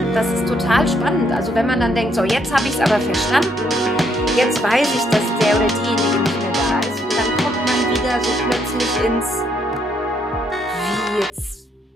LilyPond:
<<
  \new Staff \with { instrumentName = "String section" } { \time 4/4 \key gis \dorian \tempo 4 = 106 << { <dis fis>1 | ais''1~ | ais''1 | b''1 |
r1 | } \\ { <cis' eis'>1 | <b fis'>1 | <gis' eis''>1 | <fis' dis''>1 |
r1 | } >> }
  \new Staff \with { instrumentName = "Tenor saxophone" } { \time 4/4 \key gis \dorian ais4 r2. | r1 | r1 | r1 |
r2 r8 fis'8 eis'4 | }
  \new Staff \with { instrumentName = "Analog synth pad" } { \time 4/4 \key gis \dorian <dis, fis ais cis' eis'>1 | <b dis' fis' ais'>4. <b dis' fis' ais'>2~ <b dis' fis' ais'>8 | <ais cis' eis' gis'>4. <ais cis' eis' gis'>2~ <ais cis' eis' gis'>8 | <b dis' fis' gis'>4. r8 <b dis' fis' gis'>4. r8 |
<ais dis' fis' gis'>4 <ais dis' fis' gis'>4 r2 | }
  \new Staff \with { instrumentName = "Slap bass" } { \clef bass \time 4/4 \key gis \dorian r1 | gis,,16 r16 gis,16 r16 gis,,16 r16 gis,8 gis,,8 gis,16 gis,16 gis,,16 r16 gis,16 gis,16 | fis,,16 r16 fis,16 r16 fis,,16 r16 fis,8 fis,,8 fis,16 fis,16 fis,,16 r16 fis,16 fis,16 | cis,16 r16 cis16 r16 cis,16 r16 cis8 cis,8 cis16 cis16 cis,16 r16 cis16 cis16 |
r1 | }
  \new DrumStaff \with { instrumentName = "Drums" } \drummode { \time 4/4 r4 r4 r4 r4 | <hh bd>16 hh16 hho16 hh16 <hh bd sn>16 hh16 hho16 hh16 <hh bd>16 hh16 hho16 hh16 <hh bd sn>16 hh16 hho16 hh16 | <hh bd>16 hh16 hho16 hh16 <hh bd sn>16 hh16 <hho sn>16 hh16 <hh bd>16 hh16 hho16 hh16 <hh bd sn>16 hh16 hho16 hh16 | <hh bd>16 hh16 hho16 hh16 <hh bd sn>16 hh16 hho16 hh16 <hh bd>16 hh16 hho16 hh16 <hh bd sn>16 hh16 hho16 hh16 |
r4 r4 r4 r8 tommh16 sn16 | }
>>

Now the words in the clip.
Das ist total spannend. Also wenn man dann denkt, so jetzt habe ich es aber verstanden, jetzt weiß ich, dass der oder diejenige nicht mehr da ist und dann kommt man wieder so plötzlich ins, wie jetzt,